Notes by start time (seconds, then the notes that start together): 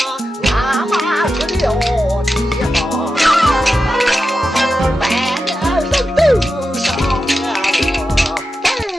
Already playing: C#4 E4 F#4 G#4 A4 G#5 E6
0.06 shaker
0.18 A#3 G#4 A#5, shaker
0.34 shaker
0.43 G#1 G#3 B3 D#4 F#4, kick, shaker
0.48 A#4
0.73 A#3, shaker
0.88 shaker
1.00 D#4, finger snap, shaker
1.16 shaker
1.24 G#3 B3 D#4 F#4, kick, shaker
1.29 B3 A#4
1.43 shaker
1.55 F#1, kick, shaker
1.70 shaker
1.81 B1, finger snap, kick, shaker
1.97 shaker
2.09 shaker
2.24 shaker
2.36 A#3, cross-stick, shaker
2.52 cross-stick, shaker
2.61 C#2 G#3 C#4 D#4 E4 C#5 B5 D#6, kick, mid tom, shaker
2.66 B4
2.91 B3, shaker
3.07 shaker
3.18 D#4, finger snap, shaker
3.34 shaker
3.43 G#3 C#4 D#4 E4, kick, shaker
3.47 B4
3.61 kick, shaker
3.73 B1, kick, shaker
4.00 finger snap, shaker
4.16 shaker
4.28 shaker
4.43 mid tom, shaker
4.55 B3, shaker
4.71 shaker
4.79 D#2 F#3 C#4 D#4 F4, kick, mid tom, shaker
4.84 A#4 F5 D#6
5.10 A#3, shaker
5.25 shaker
5.37 D#4, finger snap, shaker
5.52 shaker
5.61 F#3 C#4 D#4 F4, kick, shaker
5.66 A#4
5.80 shaker
5.91 kick, shaker
6.18 D#2, finger snap, shaker
6.34 A#1, mid tom, shaker
6.47 shaker
6.62 shaker
6.74 A#3, shaker
6.89 mid tom, shaker
6.98 F#1 C#4 E4 F#4 G#4, kick, mid tom, shaker
7.02 A4 G#5 E6
7.28 C#4, shaker
7.44 shaker
7.55 F#4, finger snap, shaker
7.71 shaker
7.79 C#4 E4 F#4 G#4, kick, shaker
7.84 A4
7.98 kick, shaker
8.10 E1, kick, shaker
8.37 finger snap, shaker
8.53 shaker
8.65 shaker
8.79 mid tom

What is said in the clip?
拉马出了地方。万年人都上岸了，带